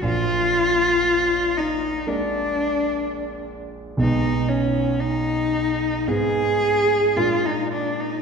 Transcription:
X:1
M:4/4
L:1/16
Q:1/4=59
K:Bbphr
V:1 name="Cello"
F6 E2 =D6 z2 | ^D2 _D2 ^D4 A4 F E =D E |]
V:2 name="Grand piano" clef=bass
[B,,,B,,]8 [A,B,=D]8 | [=B,,,=B,,^G,=B,^D]8 [A,,A,CE]4 [_B,,A,_B,=D]4 |]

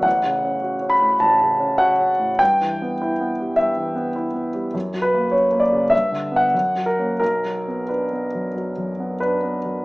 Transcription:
X:1
M:4/4
L:1/16
Q:1/4=101
K:Bm
V:1 name="Grand piano"
f6 b2 a4 f4 | g8 e8 | z2 B2 c2 d2 e3 f3 ^A2 | ^A4 B8 B4 |]
V:2 name="Grand piano" clef=bass
(3A,,,2 C,2 C2 (3F2 C2 A,,2 (3A,,,2 C,2 C2 (3F2 C2 A,,2 | (3G,,2 E,2 B,2 (3E2 B,2 G,2 (3G,,2 E,2 B,2 (3E2 B,2 G,2 | (3F,,2 F,2 ^A,2 (3C2 A,2 C,2 (3G,,2 D,2 B,2 (3F,,2 F,2 [A,C]2 | (3B,,,2 F,2 B,2 (3D2 B,2 F,,2 (3F,2 F,,2 B,2 (3D2 B,2 F,,2 |]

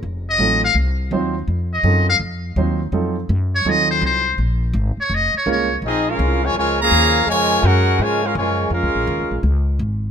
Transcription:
X:1
M:4/4
L:1/16
Q:"Swing" 1/4=166
K:Bbm
V:1 name="Muted trumpet"
z2 e4 f2 z8 | z2 e4 f2 z8 | z6 d2 e2 c2 c4 | z6 d2 e2 d2 d3 z |
z16 | z16 | z16 |]
V:2 name="Trumpet section"
z16 | z16 | z16 | z16 |
[CFAe]2 [DABf]4 [FBda]2 [FBda]2 [Adfb]6 | [FBda]4 [DABg]4 [FBda]2 [DABf]2 [FBda]4 | [DABf]8 z8 |]
V:3 name="Grand piano"
z4 [G,CEF=A]2 z6 [G,CEFc]2 z2 | z4 [G,CEF=A]2 z6 [G,CEFc]2 z2 | [G,CEF=A]2 z6 [G,CEFA]6 z2 | z12 [A,B,DFB]2 z2 |
z16 | z16 | z16 |]
V:4 name="Trombone section" clef=bass
z16 | z16 | z16 | z16 |
E2 [A,DF]4 [D,F,A,]2 [D,F,A,]2 [D,F,B,]6 | [D,F,A,]4 [A,DG]4 [D,F,A,]2 [A,DF]2 [D,F,A,]4 | [A,DF]8 z8 |]
V:5 name="Upright bass" clef=bass
F,,,4 =A,,,4 C,,4 E,,4 | F,,4 G,,4 F,,4 E,,4 | F,,4 G,,4 E,,4 C,,4 | B,,,4 A,,,2 z2 F,,,2 z2 C,,4 |
B,,,4 C,,4 D,,4 E,,4 | F,,4 G,,4 A,,4 G,,4 | (3F,,2 D,,2 B,,,2 (3E,,2 D,,2 B,,,2 D,,4 A,,,4 |]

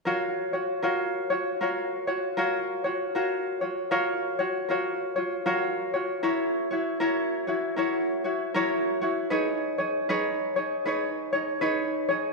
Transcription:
X:1
M:4/4
L:1/8
Q:"Swing" 1/4=78
K:F#
V:1 name="Ukulele"
[EFAc] [EFc] [EFAc] [EFc] [EFAc] [EFc] [EFAc] [EFc] | [EFAc] [EFc] [EFAc] [EFc] [EFAc] [EFc] [EFAc] [EFc] | [=EFAc] [EFc] [EFAc] [EFc] [EFAc] [EFc] [EFAc] [EFc] | [DGBc] [DGc] [DGBc] [DGc] [DGBc] [DGc] [DGBc] [DGc] |]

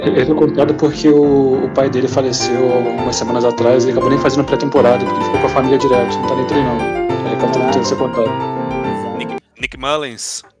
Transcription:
X:1
M:2/4
L:1/16
Q:1/4=102
K:Bb
V:1 name="Upright piano"
[FAc]8- | [FAc]6 z2 | [Gg] [Ff] [Gg] [Ff] [Aa] [Bb] [Aa] [Bb]- | [Bb]3 [cc']3 [Bb]2 |
[=B=b] [Gg] [Bb] [Aa] [Gg] [Gg] [Aa] [Bb] | [Gg] [Aa] [=B=b]2 [Aa]2 [Gg] [Ff] | [Aa] [Gg] [Aa] [Gg] [Bb] [cc'] [Bb] [cc'] | [Bb] [Aa]2 [Gg] [Aa]3 [Gg] |]
V:2 name="Upright piano" clef=bass
[F,,A,]2 [F,A,F]2 C,,2 [F,A,F]2 | [F,,A,]2 [G,,,G,,]2 [A,,,A,,]2 [C,,C,]2 | [B,,D]2 [F,B,D]2 F,,2 [F,B,D]2 | [B,,D]2 [F,B,D]2 F,,2 [F,B,D]2 |
[G,,=B,]2 [F,D]2 D,,2 [F,D]2 | [G,,=B,]2 [F,D]2 D,,2 [F,D]2 | [C,=E]2 [=E,B,C]2 G,,2 [E,B,C]2 | [C,=E]2 [=E,B,C]2 G,,2 [E,B,C]2 |]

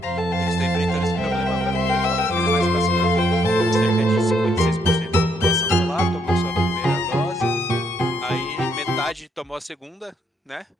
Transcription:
X:1
M:2/4
L:1/16
Q:1/4=105
K:F
V:1 name="Violin"
b2 a4 f2 | g4 c'2 e'2 | d'2 c'4 g2 | a4 z4 |
[K:Fm] c'2 g'2 =e'2 g'2 | f'2 d'2 c'4 | b2 a2 e'2 d'2 | c'4 b d' c'2 |]
V:2 name="Violin"
f a f a f a f a | e g e g e g e g | c f c f c f c f | c A c A c A c A |
[K:Fm] B2 B2 B2 B2 | A2 A2 A2 A2 | A2 A2 G2 G2 | A2 A2 G2 G2 |]
V:3 name="Viola"
c A c A c A c A | c B c B c B c B | F A F A F A F A | A F A F A F A F |
[K:Fm] G2 G2 G2 G2 | F2 F2 F2 F2 | F2 F2 F2 F2 | F2 F2 =E2 E2 |]
V:4 name="Cello" clef=bass
F,,8 | C,,8 | F,,8 | A,,8 |
[K:Fm] =E,,2 E,,2 E,,2 E,,2 | F,,2 F,,2 F,,2 F,,2 | D,2 D,2 B,,2 B,,2 | C,2 C,2 C,2 C,2 |]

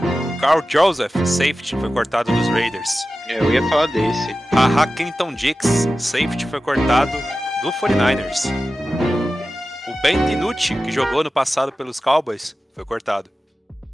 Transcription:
X:1
M:4/4
L:1/16
Q:1/4=107
K:Bb
V:1 name="Violin section"
f4 z12 | b2 a2 g2 f2 b4 a2 g2- | g8- g2 z6 | e2 f2 g4 e3 f3 e2 |
d3 f3 _g8 z2 |]
V:2 name="Bandoneon"
z16 | z16 | z16 | z16 |
z12 z2 [GB]2 |]
V:3 name="String section"
[B,CF]2 z6 [A,CF]2 z2 [A,CF]2 z2 | [B,DF]2 z6 [B,DF]2 z2 [B,DF]2 z2 | [B,EG]2 z6 [B,EG]2 z2 [B,EG]2 z2 | [CEG]2 z6 [CEG]2 z2 [CEG]2 z2 |
[B,DF]2 z6 [CD^F]2 z2 [CDF]2 z2 |]
V:4 name="Grand piano" clef=bass
[F,,C,F,B,F]2 z6 [F,,C,F,A,F]2 z2 [C,,C,]2 z2 | [B,,,B,,D,F,B,F]2 z6 [F,,,F,,D,F,B,F]2 z2 [B,,,B,,]2 z2 | [B,,,B,,E,G,B,G]2 z6 [B,,,B,,E,G,B,G]2 z2 [B,,,B,,]2 z2 | [C,,C,E,G,CG]2 z6 [G,,,G,,E,G,CG]2 z2 [C,,C,]2 z/2 D,,/2 E,,/2 =E,,/2 |
[F,,D,F,B,F]2 z6 [D,,D,A,C^F]2 z2 [A,,,A,,]2 z2 |]
V:5 name="Double bass" clef=bass
F,,2 z6 F,,2 z2 C,,2 z2 | B,,,2 z6 F,,,2 z2 B,,,2 z2 | B,,,2 z6 B,,,2 z2 B,,,2 z2 | C,,2 z6 G,,,2 z2 C,,2 E,,2 |
F,,2 z6 D,,2 z2 A,,,2 z2 |]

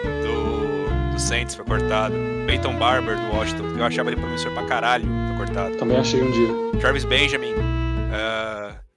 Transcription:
X:1
M:2/4
L:1/16
Q:1/4=72
K:Am
V:1 name="Viola"
(3A2 ^G2 A2 F3 z | A2 A2 (3F2 E2 F2 | (3E2 ^G2 A2 B3 z | F2 A2 (3_B2 c2 B2 |
(3A2 ^G2 A2 E3 z |]
V:2 name="Nylon-string guitar"
D,2 A,2 D,2 A,2 | B,,2 A,2 D2 A,2 | E,2 B,2 E,2 ^G2 | _B,2 B,2 B,2 B,2 |
A,2 A,2 A,2 A,2 |]
V:3 name="Upright bass" clef=bass
D,,4 C,,4 | B,,,4 F,,4 | E,,4 E,,4 | _B,,,4 B,,,4 |
A,,,4 B,,,4 |]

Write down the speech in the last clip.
do, do Saints, foi cortado. Peyton Barber, do Washington, que eu achava ele promissor pra caralho, foi cortado. Também achei um dia. Travis Benjamin. é,